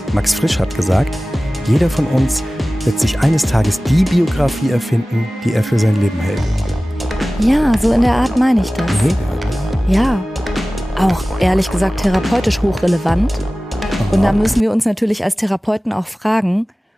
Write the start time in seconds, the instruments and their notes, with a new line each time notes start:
Already playing: supersaw synth G#2 D#3 G#3 D#4 D#5, analog synth pad D#4 G#4 A#5, riser
0.05 cello G#3, analog synth pad G#5, kick, snare
0.29 closed hi-hat
0.50 kick, snare
0.71 cello D#3, closed hi-hat
0.92 kick, snare
1.13 open hi-hat
1.34 cello C#3, kick, snare
1.55 closed hi-hat
1.65 closed hi-hat
1.76 kick, snare
1.97 cello D#3, closed hi-hat
2.18 kick, snare
2.39 closed hi-hat
2.60 cello D#3, kick, snare
2.81 open hi-hat
3.02 cello G#3, kick, snare
3.23 snare, closed hi-hat
3.33 closed hi-hat
3.43 cello A#3, kick, snare
3.64 snare, closed hi-hat
3.85 cello G#3, kick, snare
4.06 snare, closed hi-hat
4.27 cello A#3, kick, snare
4.48 snare, open hi-hat
4.69 cello G#3
5.11 cello G#3
5.53 cello G#3
5.74 cello G#3
5.95 cello G#3
6.16 cello G#3
6.37 wobble bass G#1, supersaw synth D#3 G#3 D#4, analog synth pad D#4, kick, crash, sub drop
6.58 closed hi-hat
6.63 analog synth pad G#4
6.69 closed hi-hat
7.00 wobble bass B1, closed hi-hat
7.11 wobble bass D#1, synth stab G#3 D#4 G#4, finger snap
7.21 snare, clap
7.42 closed hi-hat
7.53 wobble bass D#1
7.74 finger snap, kick
7.84 open hi-hat
7.95 wobble bass G#1
8.05 kick
8.26 closed hi-hat
8.37 closed hi-hat
8.58 wobble bass B1
8.68 closed hi-hat
8.79 synth stab G#3 D#4 G#4, finger snap
8.89 snare, clap
9.00 finger snap
9.10 kick, closed hi-hat
9.42 wobble bass G#1, finger snap
9.52 open hi-hat
9.73 wobble bass G#1, kick
9.94 closed hi-hat
10.05 closed hi-hat
10.36 wobble bass B1, closed hi-hat
10.47 wobble bass D#1, synth stab G#3 D#4 G#4, finger snap
10.57 snare, clap
10.78 closed hi-hat
10.88 wobble bass D#1
11.10 finger snap, kick
11.20 open hi-hat
11.31 wobble bass G#1
11.41 kick
11.62 closed hi-hat
11.72 wobble bass G#1, closed hi-hat
12.04 closed hi-hat
12.14 wobble bass B1, synth stab G#3 D#4 G#4, finger snap
12.25 snare, clap
12.35 finger snap
12.46 kick, closed hi-hat
12.77 finger snap
12.88 open hi-hat
13.09 wobble bass G#1, supersaw synth G#4, kick
13.29 closed hi-hat
13.34 analog synth pad F#4
13.40 closed hi-hat
13.71 wobble bass B1, closed hi-hat
13.82 wobble bass D#1, synth stab G#3 D#4 G#4, finger snap
13.92 snare, clap
14.13 closed hi-hat
14.24 wobble bass D#1
14.45 finger snap, kick
14.55 open hi-hat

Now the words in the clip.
Max Frisch hat gesagt, jeder von uns wird sich eines Tages die Biografie erfinden, die er für sein Leben hält. Ja, so in der Art meine ich das. Mega, ne? Ja. Auch ehrlich gesagt therapeutisch hochrelevant. Aha. Und da müssen wir uns natürlich als Therapeuten auch fragen,